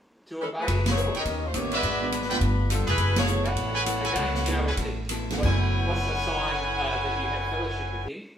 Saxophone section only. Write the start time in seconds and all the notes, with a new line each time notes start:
0.40 E3 G#3 C#4 A4
0.59 A3 E4 G#4 B4
0.88 A3 E4 G#4 C#5
1.16 C#4 G4 A#4 D#5
1.45 A3 C#4 F4 C5
1.56 A#3 D#4 G4 C#5
1.74 G#3 D4 F#4 B4
2.71 F3 B3 D4 A4
2.87 A3 E4 G#4 B4
3.16 A3 E4 G#4 C#5
3.45 E4 A4 C#5 F#5
5.45 E4 A4 C#5 F#5